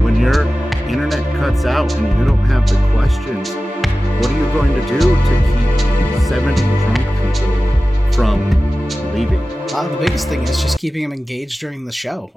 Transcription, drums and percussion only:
0.33 cabasa soft
0.72 finger snap medium
0.72 kick loud
1.11 cabasa soft
1.50 kick loud
1.89 cabasa soft
2.28 kick loud
2.67 cabasa soft
3.06 kick loud
3.45 cabasa soft
3.84 finger snap medium
3.84 kick loud
4.23 cabasa soft
4.62 kick loud
5.01 cabasa soft
5.40 kick medium
5.79 cabasa soft
6.18 kick loud
6.57 cabasa soft
6.96 finger snap medium
6.96 kick medium
7.35 cabasa soft
7.74 kick loud
8.12 cabasa soft
8.51 kick medium
8.90 cabasa soft
9.29 kick medium
9.68 cabasa soft
10.07 finger snap medium
10.07 kick medium
10.46 cabasa soft

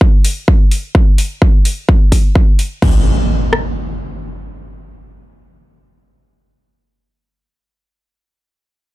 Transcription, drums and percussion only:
0.01 kick loud
0.25 open hi-hat loud
0.48 kick loud
0.71 open hi-hat medium
0.95 kick loud
1.18 open hi-hat loud
1.42 kick loud
1.65 open hi-hat medium
1.89 kick loud
2.12 kick medium
2.12 open hi-hat medium
2.35 kick loud
2.59 open hi-hat medium
2.82 kick loud
2.82 crash medium
3.53 cross-stick medium

